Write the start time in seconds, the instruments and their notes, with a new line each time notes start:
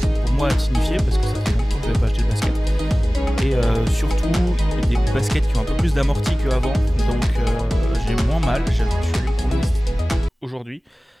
Already playing: string section G#4
0.03 analog synth bass G#1, analog polysynth D#3 D#4, string section G#3 D#4 B4, synth arpeggio sound G#4, synth pluck D#5, kick, closed hi-hat, ride
0.15 synth arpeggio sound G#4, closed hi-hat
0.27 analog synth bass G#1, synth arpeggio sound B5, open hi-hat
0.39 analog synth bass G#1, analog polysynth D#3 D#4, synth arpeggio sound G#4, synth pluck D#5, closed hi-hat
0.51 analog synth bass G#1, synth arpeggio sound G#4, kick, clap, closed hi-hat, ride
0.63 synth arpeggio sound G#4, closed hi-hat
0.75 analog synth bass G#1, analog polysynth D#3 D#4, synth pluck D#5, synth arpeggio sound G#5, open hi-hat, low woodblock
0.87 analog synth bass G#1, synth arpeggio sound G#4, closed hi-hat
0.99 analog synth bass G#1, synth arpeggio sound G#4, kick, closed hi-hat, ride
1.11 analog synth bass G#1, analog polysynth F#3 F#4, synth arpeggio sound G#4, synth pluck F#5, closed hi-hat
1.23 analog synth bass G#2, synth arpeggio sound B4, open hi-hat
1.35 analog synth bass G#2, synth arpeggio sound D#5, closed hi-hat
1.47 analog synth bass F#1, synth arpeggio sound G#4, kick, clap, closed hi-hat, ride
1.59 synth arpeggio sound G#4, closed hi-hat, low woodblock
1.71 analog synth bass F#1, synth arpeggio sound B5, open hi-hat
1.83 analog synth bass F#1, analog polysynth D#3 D#4, synth arpeggio sound G#4, synth pluck D#5, closed hi-hat
1.95 analog synth bass G#2, synth arpeggio sound G#4, kick, closed hi-hat, ride
2.07 synth arpeggio sound G#4, closed hi-hat
2.19 analog synth bass G#1, synth arpeggio sound G#5, open hi-hat
2.31 analog synth bass G#2, synth arpeggio sound G#4, closed hi-hat
2.43 analog synth bass G#1, analog polysynth D#3 D#4, synth arpeggio sound G#4, synth pluck D#5, kick, clap, closed hi-hat, ride, low woodblock
2.55 synth arpeggio sound G#4, closed hi-hat
2.67 analog synth bass G#1, synth arpeggio sound B4, open hi-hat
2.79 analog synth bass G#1, analog polysynth D#3 D#4, synth pluck D#5, synth arpeggio sound D#5, closed hi-hat
2.91 analog synth bass G#2, synth arpeggio sound G#4, kick, closed hi-hat, ride
3.03 analog synth bass D#2, synth arpeggio sound G#4, closed hi-hat
3.15 analog synth bass B1, analog polysynth C#3 C#4, synth pluck C#5, synth arpeggio sound B5, open hi-hat
3.27 analog synth bass B1, synth arpeggio sound G#4, closed hi-hat, low woodblock
3.39 analog synth bass G#1, synth arpeggio sound G#4, kick, clap, closed hi-hat, ride
3.51 analog polysynth B2 B3, synth arpeggio sound G#4, synth pluck B4, closed hi-hat
3.63 analog synth bass G#1, synth arpeggio sound G#5, open hi-hat
3.75 analog synth bass G#1, synth arpeggio sound G#4, closed hi-hat
3.87 analog synth bass G#1, analog polysynth D#3 D#4, synth arpeggio sound G#4, synth pluck D#5, kick, closed hi-hat, ride
3.99 synth arpeggio sound G#4, closed hi-hat
4.11 analog synth bass G#1, synth arpeggio sound B4, open hi-hat, low woodblock
4.23 analog synth bass G#1, analog polysynth D#3 D#4, synth arpeggio sound D#5, synth pluck D#5, closed hi-hat
4.35 analog synth bass G#1, synth arpeggio sound G#4, kick, clap, closed hi-hat, ride
4.47 synth arpeggio sound G#4, closed hi-hat
4.59 analog synth bass G#1, analog polysynth D#3 D#4, synth pluck D#5, synth arpeggio sound B5, open hi-hat
4.71 analog synth bass G#1, synth arpeggio sound G#4, closed hi-hat
4.83 analog synth bass G#1, synth arpeggio sound G#4, kick, closed hi-hat, ride
4.95 analog synth bass G#1, analog polysynth F#3 F#4, synth arpeggio sound G#4, synth pluck F#5, closed hi-hat, low woodblock
5.07 analog synth bass G#2, synth arpeggio sound G#5, open hi-hat
5.19 analog synth bass G#2, synth arpeggio sound G#4, closed hi-hat
5.31 analog synth bass F#1, synth arpeggio sound G#4, kick, clap, closed hi-hat, ride
5.43 synth arpeggio sound G#4, closed hi-hat
5.55 analog synth bass F#1, synth arpeggio sound B4, open hi-hat
5.67 analog synth bass F#1, analog polysynth D#3 D#4, synth arpeggio sound D#5, synth pluck D#5, closed hi-hat
5.79 analog synth bass G#2, synth arpeggio sound G#4, kick, closed hi-hat, ride, low woodblock
5.91 synth arpeggio sound G#4, closed hi-hat
6.03 analog synth bass G#1, synth arpeggio sound B5, open hi-hat
6.15 analog synth bass G#2, synth arpeggio sound G#4, closed hi-hat
6.27 analog synth bass G#1, analog polysynth D#3 D#4, synth arpeggio sound G#4, synth pluck D#5, kick, clap, closed hi-hat, ride
6.39 synth arpeggio sound G#4, closed hi-hat
6.51 analog synth bass G#1, synth arpeggio sound G#5, open hi-hat
6.63 analog synth bass G#1, analog polysynth D#3 D#4, synth arpeggio sound G#4, synth pluck D#5, closed hi-hat, low woodblock
6.75 analog synth bass G#2, synth arpeggio sound G#4, kick, closed hi-hat, ride
6.87 analog synth bass D#2, synth arpeggio sound G#4, closed hi-hat
6.99 analog synth bass G#1, analog polysynth G#3 G#4, synth arpeggio sound G#4, synth pluck G#5, open hi-hat
7.11 analog synth bass G#1, synth arpeggio sound F#4, closed hi-hat
7.23 analog synth bass G#1, synth arpeggio sound D#5, kick, clap, closed hi-hat, ride
7.35 analog polysynth G#3 G#4, synth arpeggio sound B4, synth pluck G#5, closed hi-hat
7.47 analog synth bass F#1, synth arpeggio sound G#4, open hi-hat, low woodblock
7.59 analog synth bass G#1, synth arpeggio sound B4, closed hi-hat
7.71 analog synth bass E1, string section E3 B3 F#4 G#4, analog polysynth E3 E4, synth arpeggio sound G#4, synth pluck E5, kick, closed hi-hat, ride
7.83 synth arpeggio sound G#4, closed hi-hat
7.95 analog synth bass E1, synth arpeggio sound G#5, open hi-hat
8.07 analog synth bass E1, analog polysynth F#3 F#4, synth arpeggio sound G#4, synth pluck F#5, closed hi-hat
8.19 analog synth bass E1, synth arpeggio sound G#4, kick, clap, closed hi-hat, ride
8.31 synth arpeggio sound G#4, closed hi-hat
8.43 analog synth bass E1, analog polysynth E3 E4, synth arpeggio sound B4, synth pluck E5, open hi-hat, low woodblock
8.55 analog synth bass E1, synth arpeggio sound D#5, closed hi-hat
8.67 analog synth bass E1, synth arpeggio sound G#4, kick, closed hi-hat, ride
8.79 analog synth bass E1, analog polysynth G#3 G#4, synth arpeggio sound G#4, synth pluck G#5, closed hi-hat
8.91 analog synth bass E2, synth arpeggio sound B5, open hi-hat
9.03 analog synth bass E2, synth arpeggio sound G#4, closed hi-hat
9.15 analog synth bass B1, synth arpeggio sound G#4, kick, clap, closed hi-hat, ride
9.27 synth arpeggio sound G#4, closed hi-hat, low woodblock
9.39 analog synth bass B1, synth arpeggio sound G#5, open hi-hat
9.51 analog synth bass B1, analog polysynth E3 E4, synth arpeggio sound G#4, synth pluck E5, closed hi-hat
9.63 analog synth bass E2, string section E4, synth arpeggio sound G#4, kick, closed hi-hat, ride
9.75 synth arpeggio sound G#4, closed hi-hat
9.87 analog synth bass E1, synth arpeggio sound B4, open hi-hat
9.99 analog synth bass E2, synth arpeggio sound D#5, closed hi-hat
10.11 analog synth bass E1, analog polysynth E3 E4, synth arpeggio sound G#4, synth pluck E5, kick, clap, closed hi-hat, ride, low woodblock
10.23 synth arpeggio sound G#4, closed hi-hat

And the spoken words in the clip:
pour moi à le signifier parce que ça faisait longtemps que j'avais pas acheté de basket. Et surtout des baskets qui ont un peu plus d'amorti qu'avant. Donc j'ai moins mal. Je suis allé me promener aujourd'hui.